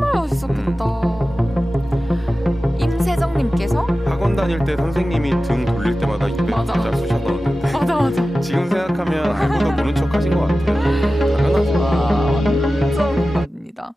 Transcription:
Already playing: sub bass A#1, string machine F3 C#4 A#4
0.14 synth arpeggio sound F3
0.32 synth arpeggio sound C#3
0.49 synth arpeggio sound C#3
0.67 synth arpeggio sound F3
0.85 synth arpeggio sound A#2
1.03 synth arpeggio sound F3
1.21 synth arpeggio sound C#3
1.39 synth arpeggio sound A#2
1.57 synth arpeggio sound F3
1.75 synth arpeggio sound C#3
1.92 synth arpeggio sound C#3
2.10 synth arpeggio sound F3
2.28 synth arpeggio sound A#2
2.46 synth arpeggio sound F3
2.64 synth arpeggio sound C#3
2.82 synth arpeggio sound A#2
3.00 synth arpeggio sound F3
3.17 synth arpeggio sound C#3
3.35 synth arpeggio sound C#3
3.53 synth arpeggio sound F3
3.71 synth arpeggio sound A#2
3.89 synth arpeggio sound F3
4.07 synth arpeggio sound C#3
4.24 synth arpeggio sound A#2
4.42 synth arpeggio sound F3
4.60 synth arpeggio sound C#3
4.78 synth arpeggio sound C#3
4.96 synth arpeggio sound F3
5.14 synth arpeggio sound A#2
5.32 synth arpeggio sound F3
5.49 synth arpeggio sound C#3
5.67 synth arpeggio sound A#2
5.85 synth arpeggio sound F3
6.03 synth arpeggio sound C#3
6.21 synth arpeggio sound C#3
6.39 synth arpeggio sound F3
6.56 synth arpeggio sound A#2
6.74 synth arpeggio sound F3
6.92 synth arpeggio sound C#3
7.10 synth arpeggio sound A#2
7.28 synth arpeggio sound F3
7.46 synth arpeggio sound C#3
7.64 synth arpeggio sound C#3
7.81 synth arpeggio sound F3
7.99 synth arpeggio sound A#2
8.17 synth arpeggio sound F3
8.35 synth arpeggio sound C#3
8.53 sub bass C#2, synth arpeggio sound C#3, string machine D#3 C#4 G#4
8.71 synth arpeggio sound G#3
8.89 synth arpeggio sound F3
9.07 synth arpeggio sound F3
9.24 synth arpeggio sound G#3
9.42 synth arpeggio sound C#3
9.60 synth arpeggio sound G#3
9.78 synth arpeggio sound C#4
9.96 synth arpeggio sound C#3
10.14 synth arpeggio sound G#3
10.31 synth arpeggio sound F3
10.49 synth arpeggio sound F3
10.67 synth arpeggio sound G#3
10.85 synth arpeggio sound C#3
11.03 synth arpeggio sound G#3
11.21 synth arpeggio sound C#4
11.39 synth arpeggio sound C#3
11.57 synth arpeggio sound G#3
11.74 synth arpeggio sound F3
11.92 synth arpeggio sound F3
12.10 synth arpeggio sound G#3
12.28 synth arpeggio sound C#3
12.46 synth arpeggio sound G#3
12.64 synth arpeggio sound C#4
12.81 synth arpeggio sound C#3
12.99 synth arpeggio sound G#3
13.17 synth arpeggio sound F3
13.35 synth arpeggio sound F3

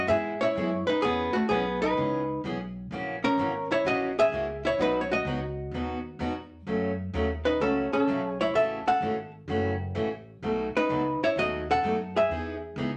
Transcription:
0.08 upright bass G#2, steel-string acoustic guitar E3 G#3 B3 E4 G#4, hollow-body jazz guitar G#4 E5
0.41 hollow-body jazz guitar E4 C#5
0.55 upright bass F#2, steel-string acoustic guitar E3 G#3 B3 E4 G#4
0.87 hollow-body jazz guitar D#4 B4
1.02 upright bass E2, steel-string acoustic guitar E3 B3 C#4 G#4, hollow-body jazz guitar B3 G#4
1.33 hollow-body jazz guitar A3 F#4, muted upright bass stroke
1.49 upright bass B1, steel-string acoustic guitar E3 B3 C#4 G#4, hollow-body jazz guitar B3 G#4
1.82 hollow-body jazz guitar D#4 B4
1.97 upright bass C#2, steel-string acoustic guitar E3 B3 C#4 G#4
2.44 upright bass B1, steel-string acoustic guitar E3 B3 C#4 G#4
2.91 upright bass A#1, steel-string acoustic guitar C#3 E3 A#3 C#4 F#4
3.24 hollow-body jazz guitar C#4 A#4
3.38 upright bass G#1, steel-string acoustic guitar C#3 E3 A#3 C#4 F#4
3.71 hollow-body jazz guitar E4 C#5
3.85 upright bass A#1, steel-string acoustic guitar C#3 E3 A#3 C#4 F#4, hollow-body jazz guitar F#4 D#5
4.19 hollow-body jazz guitar G#4 E5
4.32 upright bass C#2, steel-string acoustic guitar C#3 E3 A#3 C#4 F#4
4.65 hollow-body jazz guitar E4 C#5
4.79 upright bass B1, steel-string acoustic guitar B2 F#3 B3 D#4 F#4, hollow-body jazz guitar D#4 B4
5.01 hollow-body jazz guitar C#5
5.12 hollow-body jazz guitar F#4 D#5
5.25 upright bass C#2, steel-string acoustic guitar B2 F#3 B3 D#4 F#4
5.71 upright bass D#2, steel-string acoustic guitar B2 F#3 B3 D#4 F#4
6.19 upright bass E2, steel-string acoustic guitar B2 F#3 B3 D#4 F#4
6.67 upright bass F#2, steel-string acoustic guitar C#3 F#3 A3 C#4 F#4
7.14 upright bass D#2, steel-string acoustic guitar C#3 F#3 A3 C#4 F#4
7.45 hollow-body jazz guitar D#4 B4
7.60 upright bass C#2, steel-string acoustic guitar C#3 F#3 A3 C#4 F#4, hollow-body jazz guitar C#4 A4
7.93 hollow-body jazz guitar C#4 A4, muted upright bass stroke
8.08 upright bass B1, steel-string acoustic guitar C#3 F#3 A3 C#4 F#4
8.29 hollow-body jazz guitar G#4
8.41 hollow-body jazz guitar E4 C#5
8.54 upright bass A1, steel-string acoustic guitar C#3 E3 A3 C#4 F#4, hollow-body jazz guitar A4 E5
8.87 hollow-body jazz guitar A4 F#5, muted upright bass stroke
9.00 upright bass G#1, steel-string acoustic guitar C#3 E3 A3 C#4 F#4
9.48 upright bass F#1, steel-string acoustic guitar C#3 E3 A3 C#4 F#4
9.95 upright bass A1, steel-string acoustic guitar C#3 E3 A3 C#4 F#4
10.42 upright bass B1, steel-string acoustic guitar B2 F#3 A3 D#4 F#4
10.75 hollow-body jazz guitar D#4 B4, muted upright bass stroke
10.89 upright bass C#2, steel-string acoustic guitar B2 F#3 A3 D#4 F#4
11.21 hollow-body jazz guitar E4 C#5, muted upright bass stroke
11.36 upright bass D#2, steel-string acoustic guitar B2 F#3 A3 D#4 F#4, hollow-body jazz guitar F#4 D#5
11.71 hollow-body jazz guitar A4 F#5
11.83 upright bass F#2, steel-string acoustic guitar B2 F#3 A3 D#4 F#4
12.16 hollow-body jazz guitar G#4 E5
12.29 upright bass E2, steel-string acoustic guitar E3 B3 D#4 G#4
12.76 upright bass C#2, steel-string acoustic guitar E3 B3 D#4 G#4

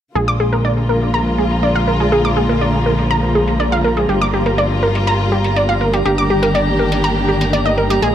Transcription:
0.15 analog synth bass A#1, string section D3 F3 G#3 A#3 F4, synth pluck G#4, synth texture A#5, closed hi-hat
0.28 synth pluck D6
0.40 synth pluck G#4
0.53 synth pluck A#4, closed hi-hat
0.65 synth pluck D5
0.89 synth pluck A#4
1.02 closed hi-hat
1.14 synth pluck A#5
1.38 synth pluck G#4
1.51 closed hi-hat
1.63 synth pluck D5, closed hi-hat
1.76 synth pluck F5
1.88 synth pluck A#4
2.00 synth pluck G#4, closed hi-hat
2.12 synth pluck G#4, closed hi-hat
2.25 synth pluck D6
2.37 synth pluck G#4
2.49 synth pluck A#4, closed hi-hat
2.61 synth pluck D5, closed hi-hat
2.86 synth pluck A#4
2.98 closed hi-hat
3.11 synth pluck A#5, closed hi-hat
3.35 synth pluck G#4
3.48 closed hi-hat
3.60 synth pluck D5, closed hi-hat
3.72 synth pluck F5
3.84 synth pluck A#4
3.97 synth pluck G#4, closed hi-hat
4.09 analog synth bass G1, string section G3 F4, synth pluck G4, closed hi-hat
4.22 synth pluck D6
4.34 synth pluck G4
4.46 synth pluck A#4, closed hi-hat
4.58 synth pluck D5, closed hi-hat
4.83 synth pluck A#4
4.95 closed hi-hat
5.07 synth pluck A#5, closed hi-hat
5.32 synth pluck G4
5.44 closed hi-hat
5.56 synth pluck D5, closed hi-hat
5.69 synth pluck F5
5.81 synth pluck A#4
5.94 synth pluck G4, closed hi-hat
6.05 analog synth bass G1, string section D#3 G3 A#3 D4 G4, synth pluck G4, closed hi-hat
6.18 synth pluck D6
6.30 synth pluck G4
6.43 synth pluck A#4, closed hi-hat
6.55 synth pluck D5, closed hi-hat
6.79 synth pluck A#4
6.92 closed hi-hat
7.04 synth pluck A#5, closed hi-hat
7.29 synth pluck G4
7.41 closed hi-hat
7.53 synth pluck D5, closed hi-hat
7.66 synth pluck D#5
7.78 synth pluck A#4
7.90 synth pluck G4, closed hi-hat
8.02 analog synth bass A#1, string section D3 F3 G#3 F4, synth pluck G#4, closed hi-hat

